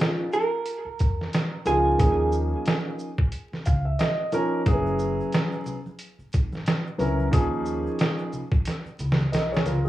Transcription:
0.00 0.40 F3 medium
0.00 0.41 A#3 medium
0.00 0.41 C#4 medium
0.00 0.41 D#4 medium
0.00 0.37 F4 medium
0.00 0.41 G#4 medium
0.00 snare loud
0.33 1.62 A#4 loud
0.33 shaker medium
0.66 closed hi-hat medium
0.85 muted upright bass stroke soft
0.99 1.27 F2 medium
0.99 kick medium
0.99 closed hi-hat medium
0.99 shaker medium
1.21 snare soft
1.33 snare medium
1.33 closed hi-hat medium
1.65 1.93 C#2 medium
1.65 1.94 F3 medium
1.65 1.94 A#3 medium
1.65 1.94 C#4 medium
1.65 1.94 D#4 medium
1.65 1.94 F4 medium
1.65 3.62 G#4 medium
1.65 closed hi-hat medium
1.65 shaker medium
1.98 2.52 D#2 loud
1.98 3.07 F3 medium
1.98 3.07 A#3 medium
1.98 3.08 C#4 medium
1.98 3.08 D#4 medium
1.98 3.08 G#4 medium
1.98 kick loud
1.98 closed hi-hat medium
2.32 shaker medium
2.66 snare loud
2.66 closed hi-hat medium
2.99 shaker medium
3.18 kick medium
3.32 closed hi-hat medium
3.52 muted upright bass stroke medium
3.52 snare soft
3.66 3.93 C#2 medium
3.66 3.84 F5 medium
3.66 kick medium
3.66 closed hi-hat medium
3.66 shaker medium
3.85 3.98 E5 medium
3.99 4.30 D#5 medium
3.99 snare loud
3.99 closed hi-hat medium
4.32 4.60 F3 medium
4.32 4.60 A#3 medium
4.32 4.61 C#4 medium
4.32 4.61 D#4 medium
4.32 4.61 A#4 medium
4.32 4.64 C#5 medium
4.32 closed hi-hat medium
4.32 shaker medium
4.66 5.19 F#1 loud
4.66 5.74 F#3 medium
4.66 4.74 A#3 medium
4.66 5.75 C#4 medium
4.66 5.75 E4 medium
4.66 5.75 G#4 medium
4.66 kick loud
4.66 closed hi-hat medium
4.66 shaker medium
4.73 5.78 B3 medium
4.86 shaker soft
4.99 shaker medium
4.99 shaker soft
5.20 shaker soft
5.32 snare loud
5.32 closed hi-hat medium
5.32 shaker medium
5.52 shaker soft
5.66 low conga medium
5.66 shaker medium
5.66 shaker soft
5.86 high conga medium
5.86 shaker soft
5.99 closed hi-hat medium
5.99 shaker medium
6.18 muted upright bass stroke soft
6.18 shaker soft
6.33 6.60 G#1 medium
6.33 kick medium
6.33 closed hi-hat medium
6.33 shaker medium
6.33 shaker soft
6.52 snare soft
6.52 high conga medium
6.52 shaker soft
6.66 snare loud
6.66 closed hi-hat medium
6.66 shaker medium
6.87 shaker soft
6.98 7.26 C#2 medium
6.98 7.27 F#3 medium
6.98 7.27 B3 medium
6.98 7.27 C#4 medium
6.98 7.27 E4 medium
6.98 7.28 A#4 medium
6.98 closed hi-hat medium
6.98 high conga soft
6.98 low conga medium
6.98 shaker medium
6.98 shaker soft
7.19 high conga medium
7.19 shaker soft
7.31 7.86 D#2 loud
7.31 8.40 F3 medium
7.31 8.41 A#3 medium
7.31 8.41 C#4 medium
7.31 8.41 D#4 medium
7.31 8.41 G#4 medium
7.31 kick loud
7.31 closed hi-hat loud
7.31 shaker medium
7.53 shaker medium
7.66 shaker medium
7.66 shaker soft
7.87 shaker soft
7.99 snare loud
7.99 closed hi-hat medium
7.99 shaker medium
8.19 shaker soft
8.33 low conga medium
8.33 shaker medium
8.33 shaker soft
8.52 kick loud
8.52 high conga medium
8.52 shaker soft
8.66 snare medium
8.66 closed hi-hat medium
8.66 shaker medium
8.85 muted upright bass stroke soft
8.85 shaker soft
8.99 9.26 C#2 medium
8.99 closed hi-hat medium
8.99 low conga medium
8.99 shaker medium
8.99 shaker soft
9.12 snare medium
9.20 high conga medium
9.20 shaker medium
9.32 9.59 B1 medium
9.32 9.51 A#4 medium
9.32 9.51 D#5 medium
9.32 snare medium
9.32 closed hi-hat medium
9.32 shaker medium
9.52 9.66 G#4 medium
9.52 9.65 C#5 medium
9.52 shaker soft
9.57 snare loud
9.66 9.88 C#2 medium
9.66 9.85 F4 medium
9.66 9.84 A#4 medium
9.66 closed hi-hat medium
9.66 high conga soft
9.66 low conga medium
9.66 shaker medium
9.66 shaker soft
9.85 9.88 G#4 medium

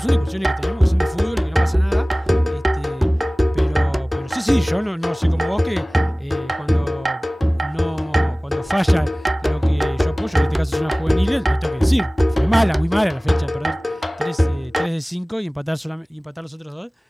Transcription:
0.08 bombo low medium
0.08 cowbell medium
0.08 djembe bass medium
0.27 djembe tone medium
0.45 bombo rim loud
0.45 djembe slap medium
0.63 cowbell soft
0.63 djembe slap medium
0.81 bombo low loud
0.81 djembe tone medium
0.81 djembe bass medium
1.00 bombo rim medium
1.00 cowbell medium
1.00 djembe tone medium
1.18 cowbell medium
1.18 djembe slap medium
1.18 djembe slap soft
1.18 djembe bass medium
1.37 djembe slap medium
1.37 djembe tone medium
1.56 bombo rim loud
1.56 bombo low loud
1.56 cowbell medium
1.56 djembe slap medium
1.74 djembe bass medium
1.92 cowbell medium
1.92 djembe tone medium
2.10 bombo rim medium
2.10 djembe slap medium
2.29 bombo low loud
2.29 cowbell medium
2.29 djembe slap soft
2.29 djembe tone loud
2.29 djembe bass medium
2.46 cowbell medium
2.46 djembe tone medium
2.65 bombo rim loud
2.65 djembe slap soft
2.65 djembe tone medium
2.84 bombo rim soft
2.84 cowbell medium
2.84 djembe slap soft
3.01 bombo low medium
3.01 djembe tone loud
3.01 djembe tone medium
3.21 bombo rim medium
3.21 cowbell medium
3.39 bombo rim soft
3.39 cowbell medium
3.39 djembe tone loud
3.39 djembe bass medium
3.58 djembe slap medium
3.58 djembe tone medium
3.75 bombo rim medium
3.75 bombo low medium
3.75 cowbell soft
3.94 bombo rim soft
3.94 djembe slap medium
3.94 djembe slap soft
4.12 bombo rim soft
4.12 cowbell soft
4.12 djembe tone medium
4.31 bombo rim medium
4.31 djembe slap medium
4.48 bombo low medium
4.48 cowbell medium
4.48 djembe bass medium
4.67 cowbell medium
4.67 djembe tone medium
5.03 cowbell medium
5.03 djembe slap medium
5.22 bombo low loud
5.22 djembe tone medium
5.40 bombo rim medium
5.40 cowbell soft
5.58 cowbell medium
5.58 djembe slap soft
5.58 djembe bass medium
5.76 djembe slap medium
5.76 djembe tone medium
5.95 bombo rim loud
5.95 bombo low loud
5.95 cowbell soft
6.31 cowbell soft
6.31 djembe tone medium
6.50 bombo rim medium
6.50 djembe slap medium
6.68 bombo low loud
6.68 cowbell medium
6.68 djembe bass medium
6.87 cowbell soft
6.87 djembe tone medium
7.05 bombo rim loud
7.23 cowbell soft
7.23 djembe slap medium
7.41 bombo low loud
7.41 djembe tone medium
7.60 bombo rim medium
7.79 cowbell medium
7.79 djembe slap soft
7.79 djembe bass medium
7.98 djembe slap medium
7.98 djembe tone medium
8.14 bombo rim loud
8.14 bombo low loud
8.14 cowbell medium
8.51 cowbell soft
8.51 djembe tone medium
8.70 bombo rim medium
8.70 djembe slap medium
8.88 bombo low loud
8.88 cowbell medium
8.88 djembe slap loud
8.88 djembe bass medium
9.07 cowbell soft
9.07 djembe tone medium
9.25 bombo rim loud
9.25 djembe slap medium
9.44 cowbell medium
9.44 djembe slap medium
9.44 djembe slap loud
9.63 bombo low loud
9.63 djembe tone medium
9.80 bombo rim medium
9.80 cowbell medium
9.80 djembe slap medium
9.99 cowbell medium
9.99 djembe slap soft
9.99 djembe slap loud
9.99 djembe bass medium
10.18 djembe slap medium
10.18 djembe tone medium
10.35 bombo rim medium
10.35 bombo low loud
10.35 cowbell medium
10.35 djembe slap medium
10.55 djembe slap loud
10.72 cowbell medium
10.72 djembe tone medium
10.90 bombo rim medium
10.90 djembe slap medium
11.09 bombo low medium
11.09 cowbell medium
11.09 djembe tone loud
11.09 djembe bass medium
11.27 cowbell medium
11.27 djembe slap soft
11.27 djembe tone medium
11.46 bombo rim loud
11.46 djembe tone loud
11.64 cowbell soft
11.64 djembe slap medium
11.80 bombo low loud
11.80 djembe tone medium
11.83 djembe tone loud
11.99 bombo rim medium
12.18 bombo rim soft
12.18 cowbell medium
12.18 djembe tone loud
12.18 djembe bass medium
12.36 bombo rim soft
12.36 djembe slap medium
12.36 djembe tone medium
12.53 bombo rim loud
12.53 bombo low loud
12.53 cowbell soft
12.74 djembe slap loud
12.92 cowbell medium
12.92 djembe tone medium
13.10 djembe slap medium
13.28 bombo low medium
13.28 cowbell medium
13.28 djembe slap medium
13.28 djembe bass medium
13.48 cowbell medium
13.65 bombo rim medium
13.65 djembe tone medium
13.84 bombo rim soft
13.84 cowbell medium
14.02 bombo rim soft
14.02 djembe slap medium
14.21 bombo rim medium
14.21 cowbell soft
14.39 bombo low medium
14.39 cowbell medium
14.39 djembe tone medium
14.39 djembe bass medium
14.75 bombo rim medium
14.75 cowbell medium
14.75 djembe slap medium

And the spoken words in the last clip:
Son discusiones que tenemos que son de fútbol y que no pasa nada. Este, pero, pero sí, sí, yo no, no sé como vos que cuando no cuando falla lo que yo apoyo, que en este caso son las juveniles, lo tengo que decir. Fue mala, muy mala la fecha de perder 3, eh, tres de 5 y empatar, solam- y empatar los otros dos.